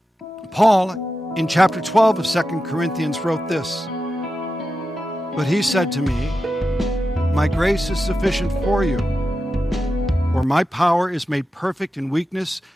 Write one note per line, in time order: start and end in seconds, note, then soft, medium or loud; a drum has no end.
0.21 6.02 E3 medium
0.21 6.02 B3 medium
0.21 0.94 E4 medium
0.21 6.02 G#4 medium
0.21 6.02 C#5 medium
0.94 1.30 B3 medium
1.31 1.67 E4 medium
1.67 2.04 D#4 medium
2.04 2.40 E4 medium
2.41 2.77 C#4 medium
2.78 3.14 B3 medium
3.14 3.87 E4 medium
3.87 4.23 B3 medium
4.24 4.60 E4 medium
4.60 4.96 D#4 medium
4.97 5.33 E4 medium
5.33 5.69 C#4 medium
5.70 6.06 B3 medium
6.06 6.38 E1 medium
6.06 10.43 C#3 medium
6.06 10.43 G#3 medium
6.06 10.43 B3 medium
6.06 10.43 C#4 medium
6.06 6.79 E4 medium
6.06 kick medium
6.06 floor tom medium
6.06 crash medium
6.44 7.56 B4 medium
6.61 6.77 E1 medium
6.61 floor tom medium
6.79 7.11 E1 medium
6.79 7.16 B3 medium
6.79 snare medium
7.15 7.48 E2 medium
7.15 7.53 E4 medium
7.15 floor tom soft
7.52 7.85 E1 medium
7.52 7.89 D#3 medium
7.52 8.28 E5 medium
7.52 kick medium
7.52 floor tom medium
7.89 8.21 F#1 medium
7.89 8.26 E4 medium
8.26 8.58 E1 medium
8.26 8.61 C#4 medium
8.26 8.54 C#5 medium
8.26 snare medium
8.45 floor tom medium
8.56 8.62 C#5 medium
8.62 8.94 E1 medium
8.62 8.99 B3 medium
8.62 10.05 B4 medium
8.99 9.31 E1 medium
8.99 9.72 E4 medium
8.99 floor tom medium
9.53 9.70 E1 medium
9.53 floor tom medium
9.71 10.04 E1 loud
9.71 10.09 B3 medium
9.71 snare medium
10.09 10.41 E2 medium
10.09 10.43 E4 medium
10.09 kick medium
10.09 floor tom soft